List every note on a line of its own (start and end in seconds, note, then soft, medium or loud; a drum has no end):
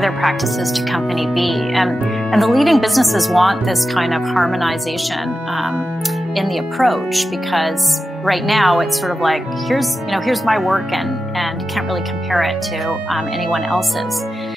0.00 0.39 C#3 medium
0.00 0.45 C#3 medium
0.00 0.45 G#3 medium
0.00 0.44 C#4 medium
0.00 0.45 C#4 medium
0.00 0.44 E4 medium
0.00 0.45 E4 medium
0.00 0.44 C#5 loud
0.16 frame drum medium
0.42 1.98 B2 medium
0.42 2.03 B2 medium
0.42 0.95 D#4 medium
0.42 0.94 F#4 medium
0.42 0.97 F#5 loud
0.42 frame drum medium
0.95 1.46 B3 medium
0.95 1.47 D#4 medium
0.95 1.47 F#4 medium
0.95 1.48 D#5 loud
1.21 frame drum soft
1.47 2.03 B3 medium
1.47 2.03 D#4 medium
1.47 2.02 D#4 medium
1.47 2.04 F#4 medium
1.47 2.03 F#4 medium
1.47 1.99 B4 loud
1.47 frame drum medium
1.74 frame drum medium
2.00 3.63 A2 medium
2.00 3.62 A2 medium
2.00 3.06 E4 medium
2.00 3.06 A4 medium
2.00 2.52 C#5 loud
2.00 frame drum medium
2.53 3.07 C#4 medium
2.53 3.07 E4 medium
2.53 3.07 A4 medium
2.53 3.06 D#5 medium
2.80 frame drum soft
3.07 3.63 C#4 medium
3.07 3.62 E4 medium
3.07 3.63 E4 medium
3.07 3.62 A4 medium
3.07 3.64 A4 medium
3.07 3.60 C#5 medium
3.07 frame drum medium
3.34 frame drum medium
3.60 5.24 B2 medium
3.60 5.02 B2 medium
3.60 4.09 D#4 medium
3.60 5.02 F#4 medium
3.60 4.93 B4 loud
3.60 frame drum medium
4.15 4.69 D#4 medium
4.15 4.40 F#4 medium
4.15 4.70 F#4 medium
4.42 4.68 E4 medium
4.42 frame drum soft
4.69 4.94 D#4 medium
4.69 5.25 D#4 medium
4.69 5.25 F#4 medium
4.69 frame drum soft
4.95 5.21 E4 medium
4.95 frame drum soft
5.19 6.83 E3 soft
5.19 6.77 E3 medium
5.19 6.24 B3 soft
5.19 6.24 E4 soft
5.19 6.11 E4 medium
5.19 6.26 G#4 soft
5.19 5.97 B4 medium
5.19 6.24 G#5 medium
6.01 6.26 A4 medium
6.25 6.81 B3 soft
6.25 6.82 E4 soft
6.25 6.80 E4 soft
6.25 6.79 G#4 medium
6.25 6.83 G#4 soft
6.25 6.82 G#5 medium
6.77 7.88 F#3 medium
6.77 8.41 F#3 soft
6.77 7.28 A3 soft
6.77 7.29 C#4 soft
6.77 7.33 C#4 medium
6.77 7.31 F#4 soft
6.77 7.32 F#4 medium
6.77 7.32 A5 medium
7.29 8.39 A3 soft
7.29 8.35 C#4 soft
7.29 8.11 C#4 medium
7.29 8.37 C#4 medium
7.29 8.41 F#4 soft
7.29 8.37 A5 medium
7.86 8.41 D#3 soft
7.86 8.38 D#3 medium
8.35 9.96 C#3 soft
8.35 9.46 C#3 medium
8.35 11.57 E3 soft
8.35 9.40 G#3 soft
8.35 9.41 C#4 soft
8.35 9.42 C#4 medium
8.35 9.42 E5 medium
8.39 9.14 G#4 medium
9.18 9.43 F#4 medium
9.41 9.96 B2 medium
9.41 10.00 B2 medium
9.41 9.98 G#3 soft
9.41 9.93 C#4 soft
9.41 9.96 C#4 medium
9.41 9.96 E4 medium
9.41 11.57 G#4 soft
9.41 9.96 E5 medium
9.93 11.04 A2 medium
9.93 11.58 C#3 soft
9.93 10.47 C#4 soft
9.93 10.49 C#4 medium
9.93 13.83 A4 soft
9.97 10.52 D#4 medium
9.97 10.49 E5 medium
10.48 11.52 C#4 soft
10.48 11.54 C#4 medium
10.48 11.30 C#4 medium
10.48 11.57 E4 soft
10.48 11.57 E5 medium
11.02 11.54 G#2 medium
11.02 11.58 G#2 medium
11.52 12.59 F#2 medium
11.52 13.16 F#2 medium
11.52 14.55 F#3 soft
11.52 13.10 C#4 soft
11.52 12.84 C#4 medium
11.52 13.15 F#4 soft
11.52 12.37 A4 medium
11.52 12.86 F#5 medium
12.35 12.61 C#5 medium
12.61 13.16 G#2 medium
12.61 13.13 G#2 medium
12.61 13.13 D#5 medium
13.10 14.55 A2 medium
13.10 14.15 A3 soft
13.10 14.16 C#4 soft
13.10 14.17 E4 soft
13.14 14.55 A2 medium
13.14 14.16 C#4 medium
13.14 14.16 E5 medium
13.14 13.92 E5 loud
13.93 14.20 B4 medium
14.16 14.55 A3 soft
14.16 14.55 C#4 soft
14.16 14.55 E4 soft
14.16 14.55 C#5 medium
14.21 14.55 C#4 medium
14.21 14.55 E5 medium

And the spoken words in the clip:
their practices to company b and and the leading businesses want this kind of harmonization um, in the approach because right now it's sort of like here's you know here's my work and and you can't really compare it to um, anyone else's